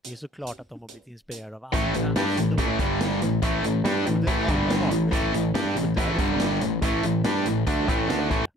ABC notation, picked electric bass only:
X:1
M:4/4
L:1/8
Q:1/4=142
K:Gmix
V:1 name="Picked electric bass" clef=bass
z8 | A,,, A,,, G,, A,,, A,,, G,,,2 A,,, | A,,, A,,, G,, A,,, A,,, G,,,2 A,,, | A,,, A,,, G,, A,,, A,,, G,,,2 A,,, |
A,,, A,,, G,, A,,, D,, A,,, D,, A,,, |]